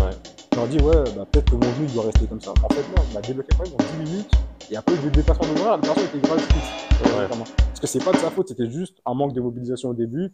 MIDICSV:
0, 0, Header, 1, 2, 480
1, 0, Start_track
1, 0, Tempo, 543478
1, 1902, Time_signature, 4, 2, 24, 8
1, 7404, End_track
2, 0, Start_track
2, 0, Title_t, "Drums"
2, 102, Note_on_c, 9, 42, 33
2, 190, Note_off_c, 9, 42, 0
2, 217, Note_on_c, 9, 42, 68
2, 306, Note_off_c, 9, 42, 0
2, 336, Note_on_c, 9, 42, 46
2, 424, Note_off_c, 9, 42, 0
2, 463, Note_on_c, 9, 38, 102
2, 551, Note_off_c, 9, 38, 0
2, 575, Note_on_c, 9, 42, 31
2, 663, Note_off_c, 9, 42, 0
2, 697, Note_on_c, 9, 46, 61
2, 699, Note_on_c, 9, 36, 86
2, 785, Note_off_c, 9, 46, 0
2, 787, Note_off_c, 9, 36, 0
2, 820, Note_on_c, 9, 36, 78
2, 821, Note_on_c, 9, 42, 50
2, 908, Note_off_c, 9, 36, 0
2, 909, Note_off_c, 9, 42, 0
2, 933, Note_on_c, 9, 42, 77
2, 1022, Note_off_c, 9, 42, 0
2, 1177, Note_on_c, 9, 42, 68
2, 1182, Note_on_c, 9, 36, 83
2, 1266, Note_off_c, 9, 42, 0
2, 1270, Note_off_c, 9, 36, 0
2, 1299, Note_on_c, 9, 42, 46
2, 1302, Note_on_c, 9, 36, 90
2, 1387, Note_off_c, 9, 42, 0
2, 1390, Note_off_c, 9, 36, 0
2, 1429, Note_on_c, 9, 38, 83
2, 1518, Note_off_c, 9, 38, 0
2, 1544, Note_on_c, 9, 42, 30
2, 1632, Note_off_c, 9, 42, 0
2, 1659, Note_on_c, 9, 46, 67
2, 1748, Note_off_c, 9, 46, 0
2, 1780, Note_on_c, 9, 42, 45
2, 1869, Note_off_c, 9, 42, 0
2, 1902, Note_on_c, 9, 36, 110
2, 1903, Note_on_c, 9, 42, 61
2, 1991, Note_off_c, 9, 36, 0
2, 1991, Note_off_c, 9, 42, 0
2, 2145, Note_on_c, 9, 42, 68
2, 2233, Note_off_c, 9, 42, 0
2, 2261, Note_on_c, 9, 42, 43
2, 2263, Note_on_c, 9, 36, 89
2, 2350, Note_off_c, 9, 42, 0
2, 2351, Note_off_c, 9, 36, 0
2, 2388, Note_on_c, 9, 38, 101
2, 2477, Note_off_c, 9, 38, 0
2, 2501, Note_on_c, 9, 42, 34
2, 2590, Note_off_c, 9, 42, 0
2, 2621, Note_on_c, 9, 36, 90
2, 2623, Note_on_c, 9, 46, 59
2, 2709, Note_off_c, 9, 36, 0
2, 2711, Note_off_c, 9, 46, 0
2, 2743, Note_on_c, 9, 42, 47
2, 2831, Note_off_c, 9, 42, 0
2, 2856, Note_on_c, 9, 42, 82
2, 2944, Note_off_c, 9, 42, 0
2, 3097, Note_on_c, 9, 42, 67
2, 3103, Note_on_c, 9, 36, 82
2, 3185, Note_off_c, 9, 42, 0
2, 3191, Note_off_c, 9, 36, 0
2, 3224, Note_on_c, 9, 42, 47
2, 3312, Note_off_c, 9, 42, 0
2, 3351, Note_on_c, 9, 38, 87
2, 3439, Note_off_c, 9, 38, 0
2, 3468, Note_on_c, 9, 42, 32
2, 3557, Note_off_c, 9, 42, 0
2, 3583, Note_on_c, 9, 46, 63
2, 3671, Note_off_c, 9, 46, 0
2, 3703, Note_on_c, 9, 42, 45
2, 3791, Note_off_c, 9, 42, 0
2, 3824, Note_on_c, 9, 36, 97
2, 3824, Note_on_c, 9, 42, 66
2, 3912, Note_off_c, 9, 36, 0
2, 3912, Note_off_c, 9, 42, 0
2, 4066, Note_on_c, 9, 42, 64
2, 4154, Note_off_c, 9, 42, 0
2, 4183, Note_on_c, 9, 42, 42
2, 4272, Note_off_c, 9, 42, 0
2, 4307, Note_on_c, 9, 38, 101
2, 4395, Note_off_c, 9, 38, 0
2, 4420, Note_on_c, 9, 42, 33
2, 4508, Note_off_c, 9, 42, 0
2, 4541, Note_on_c, 9, 36, 84
2, 4541, Note_on_c, 9, 46, 62
2, 4629, Note_off_c, 9, 36, 0
2, 4630, Note_off_c, 9, 46, 0
2, 4661, Note_on_c, 9, 36, 87
2, 4661, Note_on_c, 9, 42, 49
2, 4749, Note_off_c, 9, 36, 0
2, 4749, Note_off_c, 9, 42, 0
2, 4784, Note_on_c, 9, 38, 49
2, 4873, Note_off_c, 9, 38, 0
2, 4906, Note_on_c, 9, 38, 48
2, 4994, Note_off_c, 9, 38, 0
2, 5149, Note_on_c, 9, 38, 58
2, 5237, Note_off_c, 9, 38, 0
2, 5269, Note_on_c, 9, 38, 66
2, 5357, Note_off_c, 9, 38, 0
2, 5511, Note_on_c, 9, 38, 86
2, 5600, Note_off_c, 9, 38, 0
2, 5629, Note_on_c, 9, 38, 70
2, 5718, Note_off_c, 9, 38, 0
2, 5743, Note_on_c, 9, 36, 110
2, 5746, Note_on_c, 9, 49, 81
2, 5832, Note_off_c, 9, 36, 0
2, 5835, Note_off_c, 9, 49, 0
2, 5991, Note_on_c, 9, 42, 71
2, 6080, Note_off_c, 9, 42, 0
2, 6104, Note_on_c, 9, 36, 89
2, 6105, Note_on_c, 9, 42, 45
2, 6110, Note_on_c, 9, 38, 33
2, 6192, Note_off_c, 9, 36, 0
2, 6193, Note_off_c, 9, 42, 0
2, 6198, Note_off_c, 9, 38, 0
2, 6223, Note_on_c, 9, 39, 86
2, 6230, Note_on_c, 9, 38, 91
2, 6312, Note_off_c, 9, 39, 0
2, 6318, Note_off_c, 9, 38, 0
2, 6465, Note_on_c, 9, 42, 67
2, 6553, Note_off_c, 9, 42, 0
2, 6584, Note_on_c, 9, 42, 44
2, 6672, Note_off_c, 9, 42, 0
2, 6696, Note_on_c, 9, 42, 82
2, 6701, Note_on_c, 9, 36, 83
2, 6784, Note_off_c, 9, 42, 0
2, 6790, Note_off_c, 9, 36, 0
2, 6938, Note_on_c, 9, 42, 62
2, 7026, Note_off_c, 9, 42, 0
2, 7061, Note_on_c, 9, 42, 47
2, 7066, Note_on_c, 9, 38, 35
2, 7149, Note_off_c, 9, 42, 0
2, 7154, Note_off_c, 9, 38, 0
2, 7185, Note_on_c, 9, 39, 77
2, 7189, Note_on_c, 9, 38, 84
2, 7274, Note_off_c, 9, 39, 0
2, 7278, Note_off_c, 9, 38, 0
2, 7298, Note_on_c, 9, 42, 33
2, 7386, Note_off_c, 9, 42, 0
2, 7404, End_track
0, 0, End_of_file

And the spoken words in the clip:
ouais. J'aurais dit, ouais, bah, peut-être que mon genou, il doit rester comme ça. Mais en fait, non, il m'a débloqué le problème en 10 minutes. Il n'y a pas eu de dépassement d'honoraire. L'opération était gratuite. Ouais, Ouais. Parce que c'est pas de sa faute, c'était juste un manque de mobilisation au début.